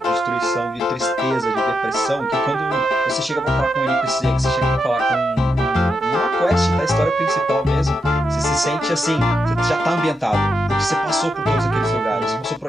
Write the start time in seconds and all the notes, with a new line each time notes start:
0.04 F4 A4 C5 F5
0.42 F4 A4 C5 F5
0.80 F4 A4 C5 F5
1.00 F4 A4 C5 F5
1.18 E4 G4 C5 E5
1.31 A#4
1.42 A4
1.55 E4 G4 C5 E5
1.93 E4 G4 A4 C5 E5
2.06 G4
2.20 A#4
2.32 E4 G4 A4 C5 E5
2.54 G4
2.71 E4 G4 C5 E5
2.90 E4 G4 C5 E5
3.09 E4 G4 C5 E5
3.30 A#4
3.37 A4
3.44 C2 E4 G4 A#4 C5 E5
3.60 C5
3.74 C5
3.87 E4 G4 C5 E5 F5
4.01 E5
4.06 E4 G4 C5 E5
4.24 C2 E4 G4 C5 E5
4.44 E4 G4 C5 E5
4.61 C2 E4 G4 C5 E5
4.77 D5
4.89 D5
4.99 E4 G4 C5 E5 G5
5.14 E5
5.37 C2 E4 G4 C5 E5
5.57 E4 G4 C5 E5
5.74 F2 F4 A4 C5 F5
5.90 A4
6.01 A4
6.12 F4 G4 A4 C5 F5
6.32 F4 A4 C5 F5
6.45 F4
6.51 F2 F4 A4 C5 F5
6.71 F4 A4 C5 F5
6.79 C5
6.89 A1 G4 A4 C#5 E5
7.27 G4 A4 C#5 E5
7.48 G4 A4 C#5 E5
7.65 C#2 G4 A4 C#5 E5
7.86 G4 A4 C#5 E5
8.04 D2 D4 F4 A4 D5 F5
8.24 E4
8.43 D4 F4 A4 D5 F5
8.63 D4 A4 D5 F5
8.79 D4 A4
8.83 D5 F5
8.93 D4
9.03 D4 E4 A4 D5 F5
9.18 A#1 D4 F4 A#4 D5
9.22 F5
9.32 D4
9.45 E4
9.56 D4 F4 A#4 D5 F5
9.79 D4 A#4 D5 F5
9.97 D4 A#4 D5 F5
10.31 G1 D4 G4 A#4 D5 G5
10.52 F4
10.70 D4 G4 A#4 D5 G5
10.89 D4 A#4 D5 G5
11.08 D4 E4 A#4 D5 G5
11.20 F4
11.35 G4
11.45 A1 E4 A4 C#5 E5
11.58 F4
11.71 G4 A4
11.78 G4
11.83 E4 A4 C#5 E5
12.22 E4 A4 C#5 E5
12.44 E4 A4 C#5 E5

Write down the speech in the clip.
destruição, de tristeza, de depressão, que quando você chega pra falar com um NPC, que você chega pra falar com um- uma quest da história principal mesmo, você se sente assim, você já tá ambientado, porque você passou por todos aqueles lugares, você passou por